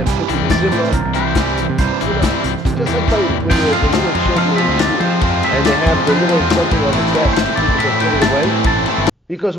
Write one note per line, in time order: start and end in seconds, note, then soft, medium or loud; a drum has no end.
0.06 0.17 C2 medium
0.06 0.27 C3 medium
0.06 0.27 E3 loud
0.06 0.28 G3 loud
0.06 kick loud
0.06 closed hi-hat medium
0.29 0.39 C2 medium
0.29 0.49 C3 medium
0.29 0.49 E3 medium
0.29 0.50 G3 medium
0.29 0.51 C4 medium
0.29 0.50 E4 loud
0.29 closed hi-hat medium
0.40 0.70 E2 medium
0.49 0.70 C3 medium
0.49 0.79 E3 medium
0.49 0.79 G3 medium
0.49 0.79 C4 medium
0.49 0.79 E4 medium
0.49 0.73 D5 loud
0.49 kick loud
0.49 snare loud
0.49 closed hi-hat medium
0.71 0.92 A2 medium
0.71 0.92 C3 loud
0.71 0.93 E3 loud
0.71 0.93 G3 medium
0.71 0.92 C5 medium
0.71 closed hi-hat medium
0.83 snare soft
0.92 1.03 C2 medium
0.92 1.13 C3 medium
0.92 1.13 E3 medium
0.92 1.14 A#4 medium
0.92 kick loud
0.92 closed hi-hat medium
1.05 1.65 C2 medium
1.14 1.35 C3 medium
1.14 1.35 E3 medium
1.14 1.35 G3 medium
1.14 1.36 C4 loud
1.14 1.36 E4 loud
1.14 1.76 C5 medium
1.14 closed hi-hat medium
1.35 1.57 C3 medium
1.35 1.64 E3 medium
1.35 1.64 G3 medium
1.35 1.64 C4 medium
1.35 1.65 E4 medium
1.35 kick loud
1.35 snare loud
1.35 closed hi-hat medium
1.57 1.78 C3 medium
1.57 1.78 E3 medium
1.57 closed hi-hat medium
1.70 1.78 C3 loud
1.78 1.89 C2 loud
1.78 2.00 C3 medium
1.78 2.00 E3 medium
1.78 2.00 G3 loud
1.78 3.04 C5 medium
1.78 kick loud
1.78 closed hi-hat medium
2.01 2.11 A1 medium
2.01 2.20 C3 medium
2.01 2.22 E3 medium
2.01 2.22 G3 medium
2.01 2.23 C4 medium
2.01 2.22 E4 medium
2.01 closed hi-hat medium
2.13 2.32 C2 medium
2.22 2.42 C3 medium
2.22 2.50 E3 medium
2.22 2.51 G3 medium
2.22 2.51 C4 medium
2.22 2.51 E4 medium
2.22 kick loud
2.22 snare loud
2.22 closed hi-hat medium
2.44 2.54 C2 medium
2.44 2.63 C3 medium
2.44 2.63 E3 medium
2.44 closed hi-hat medium
2.57 snare soft
2.65 2.75 C3 medium
2.65 2.85 C3 medium
2.65 2.85 E3 medium
2.65 kick loud
2.65 closed hi-hat medium
2.77 2.86 C3 medium
2.87 3.07 E2 medium
2.87 3.06 C3 medium
2.87 3.06 E3 medium
2.87 3.07 G3 medium
2.87 3.07 C4 medium
2.87 3.08 E4 loud
2.87 closed hi-hat medium
3.08 3.28 C3 medium
3.08 3.36 E3 medium
3.08 3.36 G3 medium
3.08 3.36 C4 medium
3.08 3.36 E4 medium
3.08 kick loud
3.08 snare medium
3.29 3.49 E2 medium
3.29 3.49 C3 medium
3.29 3.49 E3 medium
3.29 mid tom medium
3.40 floor tom medium
3.50 3.71 F2 medium
3.50 3.70 F2 loud
3.50 3.71 C3 medium
3.50 3.72 F3 loud
3.50 3.72 G#3 loud
3.50 3.73 C4 loud
3.50 3.73 F4 loud
3.50 3.72 G5 loud
3.50 kick loud
3.50 crash loud
3.71 3.91 F2 medium
3.71 3.91 C3 medium
3.71 3.92 F3 medium
3.71 3.92 G#3 loud
3.71 3.93 C4 loud
3.71 3.94 F4 medium
3.71 4.37 F5 loud
3.71 ride medium
3.82 4.02 D2 medium
3.82 kick medium
3.91 4.12 F2 medium
3.91 4.13 C3 loud
3.91 4.13 F3 medium
3.91 4.14 G#3 medium
3.91 4.15 C4 medium
3.91 4.14 F4 loud
3.91 snare loud
3.91 ride loud
4.13 4.33 F2 loud
4.13 4.25 F2 loud
4.13 4.34 C3 medium
4.13 4.34 F3 loud
4.13 4.35 G#3 loud
4.13 4.36 C4 loud
4.13 4.35 F4 loud
4.13 ride medium
4.25 kick medium
4.34 4.56 F2 medium
4.34 4.56 C3 medium
4.34 4.57 F3 medium
4.34 4.66 F3 loud
4.34 4.57 G#3 medium
4.34 4.58 C4 medium
4.34 4.58 F4 medium
4.34 ride loud
4.38 4.55 F5 loud
4.56 4.77 F2 loud
4.56 4.77 C3 loud
4.56 4.78 F3 loud
4.56 4.79 G#3 loud
4.56 4.80 C4 loud
4.56 4.79 F4 loud
4.56 4.79 E5 medium
4.56 ride medium
4.68 4.88 D2 medium
4.78 4.99 F2 medium
4.78 4.99 C3 medium
4.78 5.00 F3 medium
4.78 5.00 G#3 loud
4.78 5.01 C4 medium
4.78 5.01 F4 loud
4.78 5.00 D5 medium
4.78 snare loud
4.78 ride loud
5.00 5.20 F2 medium
5.00 5.20 C3 medium
5.00 5.20 F3 medium
5.00 5.21 F3 medium
5.00 5.21 G#3 medium
5.00 5.23 C4 loud
5.00 5.22 F4 medium
5.00 5.44 C5 medium
5.00 ride medium
5.21 5.42 F2 loud
5.21 5.42 C3 loud
5.21 5.43 F3 loud
5.21 5.44 G#3 loud
5.21 5.45 C4 loud
5.21 5.44 F4 loud
5.21 kick loud
5.21 ride loud
5.43 5.62 F2 medium
5.43 5.63 C3 medium
5.43 5.63 F3 loud
5.43 5.64 G#3 loud
5.43 5.65 C4 loud
5.43 5.65 F4 medium
5.43 5.57 E5 medium
5.43 ride medium
5.53 5.73 D2 medium
5.57 5.64 C5 medium
5.63 5.85 F2 medium
5.63 5.85 C3 medium
5.63 5.86 F3 medium
5.63 5.86 G#3 medium
5.63 5.87 C4 medium
5.63 5.87 F4 loud
5.63 6.08 D5 medium
5.63 snare loud
5.63 ride loud
5.86 6.07 F2 medium
5.86 5.96 F2 loud
5.86 6.07 C3 loud
5.86 6.08 F3 loud
5.86 6.08 G#3 loud
5.86 6.09 C4 loud
5.86 6.09 F4 loud
5.86 kick medium
5.86 ride medium
6.07 6.27 F2 medium
6.07 6.28 C3 medium
6.07 6.37 F3 loud
6.07 6.28 F3 loud
6.07 6.29 G#3 loud
6.07 6.30 C4 medium
6.07 6.30 F4 loud
6.07 6.68 C5 medium
6.07 ride loud
6.29 6.48 F2 loud
6.29 6.49 C3 loud
6.29 6.49 F3 loud
6.29 6.50 G#3 loud
6.29 6.51 C4 loud
6.29 6.51 F4 loud
6.29 ride medium
6.40 6.59 E2 medium
6.49 6.70 F2 medium
6.49 6.70 C3 medium
6.49 6.71 F3 medium
6.49 6.71 G#3 medium
6.49 6.73 C4 medium
6.49 6.71 F4 medium
6.49 snare loud
6.49 ride loud
6.71 6.92 A1 medium
6.71 6.93 A2 medium
6.71 6.93 E3 loud
6.71 6.94 A3 loud
6.71 6.95 C4 loud
6.71 6.95 E4 loud
6.71 kick loud
6.71 ride medium
6.93 7.13 A1 loud
6.93 7.13 A2 loud
6.93 7.14 E3 loud
6.93 7.14 A3 loud
6.93 7.15 C4 loud
6.93 7.16 E4 loud
6.93 ride loud
7.06 snare soft
7.14 7.36 A2 loud
7.14 7.36 E3 loud
7.14 7.37 A3 loud
7.14 7.37 C4 medium
7.14 7.37 E4 loud
7.14 ride medium
7.25 7.45 G1 medium
7.25 kick medium
7.33 7.56 A2 medium
7.33 7.57 E3 loud
7.33 7.54 C5 loud
7.33 ride loud
7.37 7.58 A3 loud
7.37 7.58 C4 medium
7.37 7.58 E4 loud
7.37 snare loud
7.56 7.67 A1 loud
7.56 7.77 A2 medium
7.56 7.78 E3 loud
7.56 7.79 A3 loud
7.56 7.80 C4 loud
7.56 7.79 E4 loud
7.56 7.76 D5 medium
7.56 ride medium
7.68 kick medium
7.78 7.99 A2 medium
7.78 8.08 A2 loud
7.78 7.99 E3 medium
7.78 8.00 A3 medium
7.78 8.01 C4 medium
7.78 8.01 E4 medium
7.78 8.00 E5 loud
7.78 ride loud
8.00 8.21 A2 loud
8.00 8.21 E3 loud
8.00 8.22 A3 loud
8.00 8.23 C4 loud
8.00 8.22 E4 loud
8.00 8.21 G5 medium
8.00 ride medium
8.13 8.32 G1 medium
8.21 8.42 A2 medium
8.21 8.43 E3 medium
8.21 8.43 A3 medium
8.21 8.44 C4 medium
8.21 8.44 E4 loud
8.21 8.61 A5 loud
8.21 snare loud
8.21 ride loud
8.43 8.63 A2 medium
8.43 8.64 E3 medium
8.43 8.65 A3 medium
8.43 8.66 C4 medium
8.43 8.65 E4 loud
8.43 ride medium
8.64 8.84 A1 loud
8.64 8.85 A2 medium
8.64 8.85 E3 loud
8.64 8.86 A3 loud
8.64 8.87 C4 loud
8.64 8.87 E4 loud
8.64 9.10 A5 loud
8.64 kick loud
8.64 ride loud
8.86 9.06 A2 medium
8.86 9.07 E3 medium
8.86 9.08 A3 medium
8.86 9.09 C4 medium
8.86 9.09 E4 loud
8.86 ride medium
8.98 9.10 G1 medium
9.06 ride loud